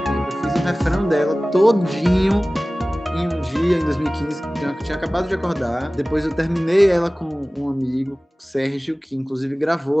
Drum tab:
HH |x-xxx-ox--------|x-xxx-xxx-xxx-xx|x-xxx-xxx-xxx-xx|x-xxx-xxx-xxx-xx|
SD |----o-----------|----o-------o---|----o-------o---|----o-------o---|
BD |------o---------|o-o---o---------|------o-o-------|o-o---o---------|

HH |x-xxx-xxx-xxx-xx|
SD |----o-------o---|
BD |------o-o-o-----|